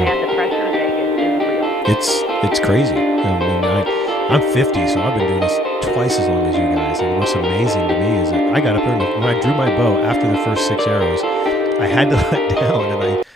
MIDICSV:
0, 0, Header, 1, 2, 480
1, 0, Start_track
1, 0, Tempo, 446761
1, 74, Time_signature, 4, 2, 24, 8
1, 14210, End_track
2, 0, Start_track
2, 0, Title_t, "Clean electric guitar"
2, 0, Program_c, 0, 27
2, 71, Note_on_c, 0, 72, 102
2, 77, Note_on_c, 0, 67, 80
2, 302, Note_off_c, 0, 67, 0
2, 302, Note_off_c, 0, 72, 0
2, 306, Note_on_c, 0, 70, 78
2, 315, Note_on_c, 0, 67, 65
2, 545, Note_off_c, 0, 70, 0
2, 549, Note_on_c, 0, 69, 73
2, 552, Note_off_c, 0, 67, 0
2, 556, Note_on_c, 0, 63, 57
2, 782, Note_off_c, 0, 63, 0
2, 786, Note_on_c, 0, 67, 81
2, 790, Note_off_c, 0, 69, 0
2, 795, Note_on_c, 0, 63, 69
2, 1238, Note_off_c, 0, 67, 0
2, 1243, Note_off_c, 0, 63, 0
2, 1267, Note_on_c, 0, 65, 82
2, 1275, Note_on_c, 0, 62, 61
2, 1501, Note_off_c, 0, 65, 0
2, 1506, Note_on_c, 0, 67, 83
2, 1511, Note_off_c, 0, 62, 0
2, 1517, Note_on_c, 0, 63, 59
2, 1747, Note_off_c, 0, 67, 0
2, 1747, Note_on_c, 0, 69, 79
2, 1752, Note_off_c, 0, 63, 0
2, 1758, Note_on_c, 0, 65, 60
2, 1981, Note_off_c, 0, 69, 0
2, 1988, Note_on_c, 0, 72, 105
2, 1990, Note_off_c, 0, 65, 0
2, 1994, Note_on_c, 0, 69, 76
2, 2227, Note_off_c, 0, 72, 0
2, 2230, Note_off_c, 0, 69, 0
2, 2232, Note_on_c, 0, 70, 83
2, 2241, Note_on_c, 0, 67, 65
2, 2454, Note_off_c, 0, 70, 0
2, 2458, Note_on_c, 0, 69, 76
2, 2462, Note_off_c, 0, 67, 0
2, 2467, Note_on_c, 0, 65, 58
2, 2698, Note_off_c, 0, 65, 0
2, 2702, Note_off_c, 0, 69, 0
2, 2703, Note_on_c, 0, 67, 81
2, 2711, Note_on_c, 0, 63, 62
2, 3154, Note_off_c, 0, 67, 0
2, 3159, Note_off_c, 0, 63, 0
2, 3179, Note_on_c, 0, 65, 71
2, 3185, Note_on_c, 0, 62, 59
2, 3411, Note_off_c, 0, 65, 0
2, 3416, Note_on_c, 0, 69, 71
2, 3424, Note_on_c, 0, 65, 53
2, 3425, Note_off_c, 0, 62, 0
2, 3656, Note_off_c, 0, 69, 0
2, 3661, Note_on_c, 0, 72, 79
2, 3664, Note_off_c, 0, 65, 0
2, 3669, Note_on_c, 0, 69, 60
2, 3894, Note_off_c, 0, 72, 0
2, 3899, Note_on_c, 0, 74, 89
2, 3903, Note_off_c, 0, 69, 0
2, 3907, Note_on_c, 0, 70, 73
2, 4135, Note_off_c, 0, 70, 0
2, 4141, Note_off_c, 0, 74, 0
2, 4148, Note_on_c, 0, 70, 71
2, 4157, Note_on_c, 0, 67, 57
2, 4381, Note_off_c, 0, 70, 0
2, 4385, Note_on_c, 0, 69, 69
2, 4390, Note_off_c, 0, 67, 0
2, 4394, Note_on_c, 0, 65, 51
2, 4620, Note_off_c, 0, 65, 0
2, 4624, Note_off_c, 0, 69, 0
2, 4624, Note_on_c, 0, 67, 75
2, 4633, Note_on_c, 0, 63, 57
2, 5075, Note_off_c, 0, 67, 0
2, 5080, Note_off_c, 0, 63, 0
2, 5101, Note_on_c, 0, 65, 69
2, 5109, Note_on_c, 0, 62, 54
2, 5335, Note_off_c, 0, 65, 0
2, 5338, Note_on_c, 0, 69, 63
2, 5346, Note_off_c, 0, 62, 0
2, 5348, Note_on_c, 0, 65, 54
2, 5579, Note_off_c, 0, 69, 0
2, 5583, Note_on_c, 0, 70, 69
2, 5585, Note_off_c, 0, 65, 0
2, 5590, Note_on_c, 0, 67, 53
2, 5816, Note_off_c, 0, 70, 0
2, 5821, Note_on_c, 0, 75, 95
2, 5826, Note_off_c, 0, 67, 0
2, 5830, Note_on_c, 0, 70, 73
2, 6062, Note_off_c, 0, 75, 0
2, 6067, Note_off_c, 0, 70, 0
2, 6071, Note_on_c, 0, 72, 74
2, 6079, Note_on_c, 0, 69, 55
2, 6299, Note_off_c, 0, 69, 0
2, 6304, Note_on_c, 0, 70, 62
2, 6308, Note_off_c, 0, 72, 0
2, 6312, Note_on_c, 0, 66, 53
2, 6537, Note_off_c, 0, 66, 0
2, 6544, Note_off_c, 0, 70, 0
2, 6550, Note_on_c, 0, 66, 73
2, 6556, Note_on_c, 0, 63, 61
2, 6999, Note_off_c, 0, 66, 0
2, 7002, Note_off_c, 0, 63, 0
2, 7028, Note_on_c, 0, 65, 68
2, 7035, Note_on_c, 0, 62, 53
2, 7266, Note_off_c, 0, 65, 0
2, 7270, Note_off_c, 0, 62, 0
2, 7270, Note_on_c, 0, 69, 73
2, 7280, Note_on_c, 0, 65, 52
2, 7506, Note_off_c, 0, 69, 0
2, 7511, Note_off_c, 0, 65, 0
2, 7511, Note_on_c, 0, 70, 68
2, 7516, Note_on_c, 0, 66, 57
2, 7748, Note_off_c, 0, 70, 0
2, 7751, Note_off_c, 0, 66, 0
2, 7754, Note_on_c, 0, 72, 89
2, 7763, Note_on_c, 0, 67, 71
2, 7986, Note_off_c, 0, 67, 0
2, 7986, Note_off_c, 0, 72, 0
2, 7990, Note_on_c, 0, 70, 78
2, 7999, Note_on_c, 0, 67, 55
2, 8228, Note_off_c, 0, 70, 0
2, 8232, Note_off_c, 0, 67, 0
2, 8232, Note_on_c, 0, 69, 65
2, 8242, Note_on_c, 0, 63, 51
2, 8469, Note_off_c, 0, 69, 0
2, 8473, Note_off_c, 0, 63, 0
2, 8477, Note_on_c, 0, 67, 75
2, 8485, Note_on_c, 0, 63, 64
2, 8924, Note_off_c, 0, 67, 0
2, 8928, Note_off_c, 0, 63, 0
2, 8949, Note_on_c, 0, 65, 71
2, 8956, Note_on_c, 0, 62, 54
2, 9185, Note_off_c, 0, 65, 0
2, 9189, Note_on_c, 0, 67, 66
2, 9192, Note_off_c, 0, 62, 0
2, 9199, Note_on_c, 0, 63, 53
2, 9428, Note_off_c, 0, 67, 0
2, 9433, Note_off_c, 0, 63, 0
2, 9433, Note_on_c, 0, 69, 70
2, 9440, Note_on_c, 0, 65, 52
2, 9665, Note_off_c, 0, 69, 0
2, 9669, Note_on_c, 0, 72, 91
2, 9674, Note_off_c, 0, 65, 0
2, 9678, Note_on_c, 0, 69, 75
2, 9902, Note_off_c, 0, 72, 0
2, 9906, Note_on_c, 0, 70, 75
2, 9913, Note_off_c, 0, 69, 0
2, 9918, Note_on_c, 0, 67, 58
2, 10139, Note_off_c, 0, 70, 0
2, 10144, Note_on_c, 0, 69, 65
2, 10146, Note_off_c, 0, 67, 0
2, 10151, Note_on_c, 0, 65, 49
2, 10381, Note_off_c, 0, 65, 0
2, 10385, Note_on_c, 0, 67, 73
2, 10386, Note_off_c, 0, 69, 0
2, 10394, Note_on_c, 0, 63, 59
2, 10838, Note_off_c, 0, 67, 0
2, 10843, Note_off_c, 0, 63, 0
2, 10866, Note_on_c, 0, 65, 66
2, 10872, Note_on_c, 0, 62, 51
2, 11099, Note_off_c, 0, 65, 0
2, 11109, Note_on_c, 0, 65, 53
2, 11111, Note_off_c, 0, 62, 0
2, 11111, Note_on_c, 0, 69, 65
2, 11345, Note_off_c, 0, 69, 0
2, 11350, Note_on_c, 0, 72, 74
2, 11351, Note_off_c, 0, 65, 0
2, 11358, Note_on_c, 0, 69, 54
2, 11584, Note_off_c, 0, 72, 0
2, 11588, Note_on_c, 0, 74, 92
2, 11590, Note_off_c, 0, 69, 0
2, 11594, Note_on_c, 0, 70, 72
2, 11814, Note_off_c, 0, 70, 0
2, 11822, Note_off_c, 0, 74, 0
2, 11827, Note_on_c, 0, 70, 75
2, 11835, Note_on_c, 0, 67, 59
2, 12063, Note_off_c, 0, 70, 0
2, 12067, Note_on_c, 0, 69, 66
2, 12069, Note_off_c, 0, 67, 0
2, 12073, Note_on_c, 0, 65, 51
2, 12305, Note_off_c, 0, 65, 0
2, 12309, Note_off_c, 0, 69, 0
2, 12310, Note_on_c, 0, 67, 76
2, 12320, Note_on_c, 0, 63, 56
2, 12763, Note_off_c, 0, 67, 0
2, 12768, Note_off_c, 0, 63, 0
2, 12791, Note_on_c, 0, 65, 69
2, 12796, Note_on_c, 0, 62, 53
2, 13027, Note_off_c, 0, 65, 0
2, 13035, Note_off_c, 0, 62, 0
2, 13036, Note_on_c, 0, 69, 71
2, 13040, Note_on_c, 0, 65, 54
2, 13265, Note_off_c, 0, 69, 0
2, 13269, Note_on_c, 0, 70, 67
2, 13272, Note_off_c, 0, 65, 0
2, 13276, Note_on_c, 0, 67, 55
2, 13497, Note_off_c, 0, 70, 0
2, 13501, Note_on_c, 0, 75, 94
2, 13507, Note_off_c, 0, 67, 0
2, 13512, Note_on_c, 0, 70, 75
2, 13742, Note_off_c, 0, 75, 0
2, 13746, Note_on_c, 0, 72, 75
2, 13747, Note_off_c, 0, 70, 0
2, 13751, Note_on_c, 0, 69, 59
2, 13979, Note_off_c, 0, 69, 0
2, 13984, Note_on_c, 0, 70, 70
2, 13991, Note_off_c, 0, 72, 0
2, 13995, Note_on_c, 0, 66, 49
2, 14206, Note_off_c, 0, 66, 0
2, 14210, Note_off_c, 0, 70, 0
2, 14210, End_track
0, 0, End_of_file